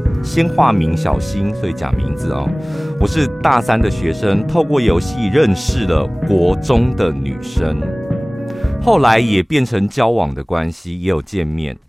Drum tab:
CC |x------|-------|-------|-------|
HH |-xxxxxx|xxxxxxx|xxxxxxx|xxxxxxx|
SD |--o---o|--o----|--o--o-|-oo--oo|
BD |o---o--|o---o--|o---o--|oo-oo--|

CC |-------|
HH |xxxxxxx|
SD |-oo----|
BD |o---o--|